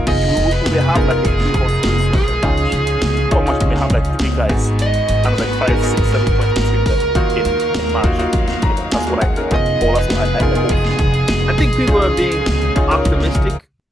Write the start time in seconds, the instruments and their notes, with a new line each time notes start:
0.06 upright bass F1, string section F3 B3 D#4 G#4, upright piano B3 D#4 F4 G#4, lead electric guitar D#5, kick, closed hi-hat, crash
0.22 closed hi-hat
0.37 upright bass F1, closed hi-hat
0.51 lead electric guitar B4, closed hi-hat
0.66 upright bass F1, snare, closed hi-hat
0.81 closed hi-hat
0.95 upright bass F1, upright piano B3 D#4 F4 G#4, lead electric guitar A#4, kick, closed hi-hat
1.09 upright piano B3 D#4 F4 A#4, closed hi-hat
1.25 upright bass F1, lead electric guitar G#4, kick, closed hi-hat
1.40 snare
1.54 upright bass F1, lead electric guitar G#4, kick, closed hi-hat
1.69 closed hi-hat
1.83 upright bass F1, snare, closed hi-hat
2.13 upright bass B1, lead electric guitar G#4, kick, open hi-hat
2.28 closed hi-hat
2.42 upright bass C#2, upright piano C#3 C#4 D#4 F4 G#4, string section C#4, kick, closed hi-hat
2.57 closed hi-hat
2.72 upright bass C#2, closed hi-hat
2.87 closed hi-hat
3.02 upright bass C#2, snare, closed hi-hat
3.17 closed hi-hat
3.31 upright bass C#2, upright piano C#4 D#4 F4 G#4, kick, closed hi-hat
3.46 upright piano C#4 D#4 F4 G#4, closed hi-hat
3.60 upright bass C#2, kick, closed hi-hat
3.76 snare
3.90 upright bass C#2, kick, closed hi-hat
4.05 closed hi-hat
4.19 upright bass C#2, snare, closed hi-hat
4.49 upright bass G#1, upright piano G#2 B3 D#4 F#4 G#4, string section G#3 B3 F#4, kick, open hi-hat
4.64 closed hi-hat
4.79 lead electric guitar D#5, closed hi-hat
4.94 closed hi-hat
5.09 upright bass G#1, closed hi-hat
5.24 lead electric guitar B4, closed hi-hat
5.38 upright bass G#1, snare, closed hi-hat
5.53 closed hi-hat
5.67 upright bass G#1, upright piano B3 D#4 F#4 G#4, lead electric guitar A#4, kick, closed hi-hat
5.82 upright piano B3 D#4 F#4 G#4, closed hi-hat
5.97 upright bass G#1, kick, closed hi-hat
6.12 snare
6.27 upright bass G#1, kick, closed hi-hat
6.41 closed hi-hat
6.56 upright bass G#1, snare, closed hi-hat
6.86 upright bass C#2, lead electric guitar A#4, kick, open hi-hat
7.00 closed hi-hat
7.15 upright bass D#2, upright piano D#3 A#3 D#4 F4 F#4, string section F#3 D#4 F5, kick, closed hi-hat
7.30 closed hi-hat
7.45 upright bass D#2, closed hi-hat
7.60 closed hi-hat
7.74 upright bass D#2, snare, closed hi-hat
7.89 closed hi-hat
8.03 upright bass D#2, upright piano A#3 D#4 F4 F#4, kick, closed hi-hat
8.18 upright piano A#3 D#4 F4 F#4, closed hi-hat
8.33 upright bass D#2, kick, closed hi-hat
8.48 snare, closed hi-hat
8.62 upright bass D#2, upright piano A#5, kick, closed hi-hat
8.77 closed hi-hat
8.91 upright bass D#2, upright piano G#3 F4 G#5, snare, closed hi-hat
9.07 upright piano A#3 F#4, closed hi-hat
9.21 upright bass D#2, upright piano G#4 F#5, kick, closed hi-hat
9.36 upright piano C#4 A#4, closed hi-hat
9.51 upright bass F1, string section F3 B3 G#4, upright piano B3 D#4 F4 G#4, lead electric guitar D#5, kick, closed hi-hat
9.66 closed hi-hat
9.81 upright bass F1, closed hi-hat
9.95 lead electric guitar B4, closed hi-hat
10.10 upright bass F1, snare, closed hi-hat
10.25 closed hi-hat
10.40 upright bass F1, upright piano B3 D#4 F4 G#4, lead electric guitar A#4, kick, closed hi-hat
10.54 upright piano B3 D#4 F4 G#4, closed hi-hat
10.69 upright bass F1, lead electric guitar G#4, kick, closed hi-hat
10.84 snare
10.99 upright bass F1, lead electric guitar G#4, kick, closed hi-hat
11.14 closed hi-hat
11.28 upright bass F1, snare, closed hi-hat
11.58 upright bass B1, lead electric guitar G#4, kick, open hi-hat
11.73 closed hi-hat
11.87 upright bass C#2, upright piano C#3 C#4 D#4 F4 G#4, string section C#4 D#4, kick, closed hi-hat
12.02 closed hi-hat
12.17 upright bass C#2, closed hi-hat
12.32 closed hi-hat
12.46 upright bass C#2, snare, closed hi-hat
12.62 closed hi-hat
12.75 upright bass C#2, upright piano C#4 D#4 F4 G#4, kick, closed hi-hat
12.90 upright piano C#4 D#4 F4 A#4, closed hi-hat
13.05 upright bass C#2, kick, closed hi-hat
13.20 snare
13.35 upright bass C#2, kick, closed hi-hat
13.50 closed hi-hat